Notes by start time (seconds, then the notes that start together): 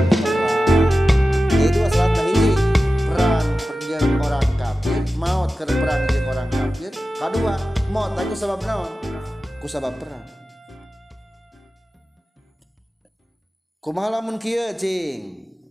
Already playing: A#4 A#5
0.12 snare
0.25 A4, closed hi-hat
0.48 closed hi-hat
0.67 F1 A3 C4 E4 G4, closed hi-hat
0.89 G4, closed hi-hat
1.09 C2, kick, cross-stick, closed hi-hat
1.32 muted clean electric guitar stroke, closed hi-hat
1.49 F1 A3 C4 E4 F4 G4, closed hi-hat
1.73 closed hi-hat
1.92 A1 A4, closed hi-hat
2.15 closed hi-hat
2.33 G1 A3 C4 E4 G4, closed hi-hat
2.56 A1 G4, closed hi-hat
2.75 C2, kick, cross-stick, closed hi-hat
2.98 closed hi-hat
3.17 A1 A3 C4 E4 G4 A4, closed hi-hat
3.40 A#4, closed hi-hat
3.59 closed hi-hat
3.81 closed hi-hat
3.99 A#1 C4 D4 F4 G4, closed hi-hat
4.23 closed hi-hat
4.41 G1, kick, cross-stick, closed hi-hat
4.65 muted clean electric guitar stroke, closed hi-hat
4.83 A#1 C4 D4 F4 G4, closed hi-hat
5.06 closed hi-hat
5.26 D2, closed hi-hat
5.49 closed hi-hat
5.68 C2 C4 D4 F4 G4 C5, closed hi-hat
5.90 A#1, closed hi-hat
6.09 A1, kick, cross-stick, closed hi-hat
6.32 closed hi-hat
6.51 G1 C4 D4 F4 G4, closed hi-hat
6.74 closed hi-hat
6.93 A4, closed hi-hat
7.15 closed hi-hat
7.34 F1 A3 C4 E4 G4, closed hi-hat
7.58 G4, closed hi-hat
7.76 G1, kick, cross-stick, closed hi-hat
8.00 muted clean electric guitar stroke, closed hi-hat
8.18 E1 A3 C4 E4 G4, closed hi-hat
8.41 closed hi-hat
8.61 A1 A4, closed hi-hat
8.84 closed hi-hat
9.02 G1 A3 C4 E4 G4, closed hi-hat
9.25 A1, closed hi-hat
9.44 C2 C5, kick, cross-stick, closed hi-hat
9.67 closed hi-hat
9.85 A1 A3 C4 E4 G4, open hi-hat
10.09 F5, closed hi-hat
10.27 closed hi-hat
10.49 closed hi-hat
10.68 A#1 C4 D4 F4 G4, closed hi-hat
10.92 closed hi-hat
11.10 A1, kick, cross-stick, closed hi-hat
11.34 muted clean electric guitar stroke, closed hi-hat
11.52 A#1 C4 D4 F4 G4, closed hi-hat
11.76 closed hi-hat
11.94 D2, high tom
12.17 high tom
12.36 C2 C4 D4 F4 G4, mid tom
12.59 A#1, mid tom
12.78 A1, kick, mid tom
13.01 mid tom
13.19 A1 C4 D4 F4 G4, floor tom
13.42 floor tom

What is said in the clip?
perang. Jadi dua syaratna hiji. Perang jeung orang kafir maut ke perang jeung orang kafir. Kedua maut lagi sabab naon? Ku sabab perang. Kumaha lamun kieu cing?